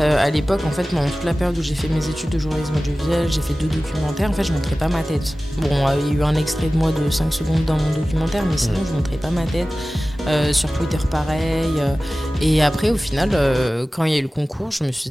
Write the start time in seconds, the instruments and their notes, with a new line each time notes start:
Already playing: ambient pad C#4 G#4 F#5 B5
0.01 shaker
0.11 fm bass E1, upright piano C#4 E4 G#4 E5, ambient pad E5, open hi-hat, ride, tambourine
0.23 tambourine, shaker
0.35 kick, snare, ride, shaker
0.48 upright piano C#4 E4 G#4 B4, shaker
0.59 fm bass B1, upright piano C#4 E4 G#4 B4, clap, open hi-hat, ride, tambourine
0.72 cross-stick, ride, tambourine, shaker
0.82 snare, clap, ride, tambourine, shaker
0.96 fm bass E1, snare, shaker
1.07 upright piano C#4 E4 G#4 C#5, clap, open hi-hat, ride, tambourine
1.19 snare, ride, tambourine, shaker
1.31 fm bass B1, ambient pad B3, kick, crash, ride, shaker
1.44 snare, shaker
1.55 open hi-hat, ride, tambourine
1.64 ambient pad F#4 D#5, ride
1.68 fm bass F#1, ambient pad A#5, tambourine, shaker
1.78 kick, snare, clap, ride, shaker
1.92 upright piano B3 D#4 F#4 A#4, shaker
2.03 fm bass B1, upright piano B3 D#4 F#4 A#4, open hi-hat, ride, tambourine
2.15 ride, tambourine, shaker
2.27 kick, ride, shaker
2.41 shaker
2.50 fm bass B1, upright piano B3 D#4 F#4 A#4, open hi-hat, ride, tambourine
2.64 cross-stick, snare, tambourine, shaker
2.74 kick, snare, clap, ride, tambourine, shaker
2.88 fm bass C#2, snare, shaker
2.99 ambient pad C#4, upright piano C#4 E4 G#4 C#5, open hi-hat, ride, tambourine
3.12 upright piano C#4 E4 G#4 B4, tambourine, shaker
3.23 fm bass C#2, kick, ride, tambourine, shaker
3.37 shaker
3.41 ambient pad G#4
3.46 ambient pad E5, open hi-hat, ride, tambourine
3.60 fm bass B1, snare, tambourine, shaker
3.71 kick, snare, clap, ride, tambourine, shaker
3.84 upright piano C#4 E4 G#4 B4, ambient pad B5, shaker
3.95 fm bass C#2, upright piano C#4 E4 G#4 D#5, open hi-hat, ride, tambourine
4.08 tambourine, shaker
4.19 kick, ride, tambourine, shaker
4.31 upright piano C#4 E4 G#4 B4, snare, shaker
4.43 fm bass C#2, upright piano C#4 E4 G#4 B4, open hi-hat, ride, tambourine
4.56 cross-stick, tambourine, shaker
4.67 kick, snare, clap, ride, shaker
4.80 fm bass G#1, ride, shaker
4.91 ambient pad D#4, upright piano D#4 F#4 G#4 C#5, open hi-hat, ride, tambourine
5.03 snare, tambourine, shaker
5.15 fm bass G#1, kick, ride, tambourine, shaker
5.28 snare, shaker
5.39 open hi-hat, ride, tambourine
5.52 fm bass F#1, ride, tambourine, shaker
5.62 kick, snare, clap, ride, shaker
5.76 upright piano D#4 F#4 G#4 B4, ambient pad F#5, shaker
5.87 fm bass G#1, upright piano D#4 F#4 G#4 B4, open hi-hat, ride, tambourine
6.00 ride, tambourine, shaker
6.11 kick, ride, tambourine, shaker
6.25 shaker
6.35 fm bass G#1, upright piano D#4 F#4 G#4 B4, open hi-hat, ride, tambourine
6.48 cross-stick, snare, tambourine, shaker
6.59 kick, snare, clap, ride, tambourine, shaker
6.72 fm bass G#1, snare, shaker
6.82 upright piano D#4 F#4 G#4 C#5, open hi-hat, ride, tambourine
6.95 upright piano C#4 E4 G#4 B4, tambourine, shaker
7.07 fm bass E1, ambient pad C#4, kick, ride, tambourine, shaker
7.21 shaker
7.31 ambient pad E5, open hi-hat, ride, tambourine
7.44 fm bass C#2, snare, tambourine, shaker
7.55 kick, snare, clap, ride, tambourine, shaker
7.68 upright piano C#4 E4 G#4 B4, shaker
7.79 fm bass E1, upright piano C#4 E4 G#4 E5, open hi-hat, ride, tambourine
7.92 tambourine, shaker
8.03 kick, ride, shaker
8.16 upright piano C#4 E4 G#4 B4, snare, shaker
8.27 fm bass E1, clap, open hi-hat, ride, tambourine
8.40 upright piano C#4 E4 G#4 C#5, cross-stick, tambourine, shaker
8.51 kick, snare, clap, ride, tambourine, shaker
8.63 fm bass E1, cross-stick, ride, shaker
8.75 upright piano B3 D#4 F#4 C#5, open hi-hat, ride, tambourine
8.88 snare, tambourine, shaker
8.98 fm bass B1, ambient pad B3, kick, ride, tambourine, shaker
9.11 snare, shaker
9.23 open hi-hat, ride, tambourine
9.31 ambient pad F#4
9.35 fm bass F#1, ambient pad D#5, ride, tambourine, shaker
9.47 kick, snare, clap, ride, tambourine, shaker
9.60 upright piano B3 D#4 F#4 A#4, shaker
9.70 fm bass B1, upright piano B3 D#4 F#4 A#4, open hi-hat, ride, tambourine
9.75 ambient pad A#5
9.84 ride, tambourine, shaker
9.95 kick, ride, shaker
10.09 shaker
10.19 fm bass B1, upright piano B3 D#4 F#4 A#4, open hi-hat, ride, tambourine
10.31 cross-stick, snare, tambourine, shaker
10.43 kick, snare, clap, ride, shaker
10.56 fm bass C#2, snare, shaker
10.67 ambient pad C#4, upright piano C#4 E4 G#4 C#5, open hi-hat, ride, tambourine
10.80 upright piano C#4 E4 G#4 B4, tambourine, shaker
10.90 fm bass C#2, ambient pad G#4, kick, ride, tambourine, shaker
11.05 shaker
11.15 open hi-hat, ride, tambourine
11.27 fm bass B1, ambient pad E5, snare, tambourine, shaker
11.39 kick, snare, clap, ride, tambourine, shaker
11.52 upright piano C#4 E4 G#4 B4, ambient pad B5, shaker
11.62 fm bass C#2, upright piano C#4 E4 G#4 D#5, open hi-hat, ride, tambourine
11.76 tambourine, shaker
11.87 kick, ride, tambourine, shaker
12.00 upright piano C#4 E4 G#4 B4, snare, shaker
12.10 fm bass C#2, upright piano C#4 E4 G#4 B4, open hi-hat, ride, tambourine
12.24 cross-stick, tambourine, shaker
12.35 kick, snare, clap, ride, tambourine, shaker
12.48 fm bass G#1, ride, shaker
12.59 upright piano D#4 F#4 G#4 C#5, ambient pad D#4, open hi-hat, ride, tambourine
12.71 snare, tambourine, shaker
12.83 fm bass G#1, kick, ride, tambourine, shaker
12.97 snare, shaker
13.06 open hi-hat, ride, tambourine
13.20 fm bass F#1, ride, tambourine, shaker
13.30 kick, snare, clap, ride, shaker
13.44 upright piano D#4 F#4 G#4 B4, ambient pad F#5, shaker
13.55 fm bass G#1, upright piano D#4 F#4 G#4 B4, open hi-hat, ride, tambourine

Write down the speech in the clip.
Euh, à l'époque, en fait, pendant toute la période où j'ai fait mes études de journalisme audiovisuel, j'ai fait deux documentaires. En fait, je montrais pas ma tête. Bon, euh, il y a eu un extrait de moi de 5 secondes dans mon documentaire, mais sinon, je montrais pas ma tête. Euh, sur Twitter, pareil. euh. et après, au final, euh, quand il y a eu le concours, je me suis